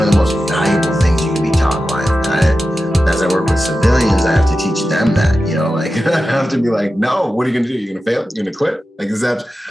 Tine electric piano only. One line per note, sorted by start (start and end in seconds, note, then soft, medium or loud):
0.00 0.09 E4 medium
0.00 0.11 G4 medium
0.00 0.14 A4 medium
0.00 0.16 C5 medium
0.09 0.61 E4 medium
0.09 0.63 G4 medium
0.14 0.64 A4 medium
0.14 0.65 C5 medium
0.62 1.33 E4 medium
0.62 1.34 G4 medium
0.66 1.35 A4 medium
0.66 1.36 C5 medium
1.50 2.02 E4 medium
1.50 2.04 G4 medium
1.55 2.05 A4 medium
1.55 2.06 C5 medium
2.03 2.74 E4 medium
2.03 2.75 G4 medium
2.08 2.76 A4 medium
2.08 2.77 C5 medium
2.91 3.44 E4 medium
2.91 3.45 G4 medium
2.96 3.46 A4 medium
2.96 3.47 C5 medium
3.46 3.80 E4 medium
3.46 3.81 G4 medium
3.46 3.82 A4 medium
3.46 3.82 C5 medium
3.81 4.07 E4 medium
3.81 4.07 G4 medium
3.81 4.08 A4 medium
3.81 4.08 C5 medium
4.08 4.18 E4 medium
4.08 4.19 G4 medium
4.08 4.19 A4 medium
4.08 4.20 D5 medium
4.31 7.60 D4 medium
4.31 7.63 F#4 medium
4.38 7.67 G4 medium
4.38 7.70 B4 medium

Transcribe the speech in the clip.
of the most valuable things you can be taught in life, and I as I work with civilians, I have to teach them that, you know, like I have to be like, no, what are you going to do? You're going to fail? You're going to quit? Like, is that,